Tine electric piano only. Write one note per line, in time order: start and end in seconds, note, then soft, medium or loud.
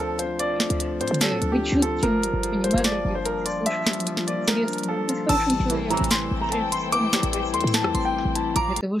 0.00 0.40 F3 medium
0.00 0.60 A3 medium
0.00 0.40 C4 medium
0.00 0.80 D4 medium
0.19 1.21 F4 medium
0.40 0.79 F3 loud
0.60 1.62 A3 medium
0.80 1.20 F3 medium
1.00 2.02 C4 medium
1.21 1.60 F3 medium
1.41 2.03 D4 medium
1.61 2.02 F3 medium
1.82 2.03 F4 medium
2.03 2.43 F3 loud
2.23 3.25 G3 medium
2.44 2.84 F3 medium
2.64 3.66 A#3 medium
2.85 3.24 F3 medium
3.05 4.07 D4 medium
3.25 3.65 F3 medium
3.46 4.48 F4 medium
3.67 4.06 F3 loud
3.86 4.88 G3 medium
4.07 4.47 F3 medium
4.28 5.30 A#3 medium
4.48 4.87 F3 medium
4.69 5.30 D4 medium
4.89 5.29 F3 medium
5.09 5.30 F4 medium
5.29 5.69 E3 loud
5.50 6.52 G3 medium
5.70 6.10 E3 medium
5.90 6.92 A3 medium
6.11 6.51 E3 loud
6.31 7.33 C4 medium
6.52 6.92 E3 medium
6.72 7.74 E4 medium
6.93 7.32 E3 loud
7.13 8.15 G3 medium
7.33 7.73 E3 medium
7.53 8.56 A3 medium
7.74 8.14 E3 medium
7.94 8.56 C4 medium
8.15 8.56 E3 medium
8.35 8.56 E4 medium
8.55 8.81 F3 loud
8.76 8.81 A3 medium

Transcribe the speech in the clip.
себе. Э, быть чутким, понимать других людей, слушать, чтобы они были интересны нам, быть хорошим человеком, потому что прежде всего нужно открыть свое сердце для того,